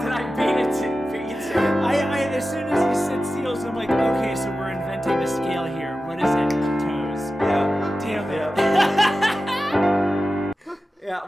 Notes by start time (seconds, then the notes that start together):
Already playing: D2 D3 C4 D4 F#4 A4 D5
0.38 C4 D4 E4 A4 D5
0.46 F#4
1.54 G1 G2 E4 G4 C5
2.71 G1 G2 D4 F4 G4 B4 E5
2.81 F5
3.89 C2 C3 C4 E4 G4 B4 D5
3.98 E5
5.06 C4 E4 G4 B4 G5
6.21 D2 D3 D4 F4 A4 C5 F5
7.39 G1 G2 D4 G4 A4 C5 E5
7.50 F5
8.57 G1 G2 G4 C5 E5
9.72 G1 G2 D4 F4 G4 B4 E5
9.83 F5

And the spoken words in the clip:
did I beat it? To, beat you to it? I, I as soon as you said seals, I'm like, okay, so we're inventing a scale here. What is it? Toes. Yeah. Damn it. Yep. yeah.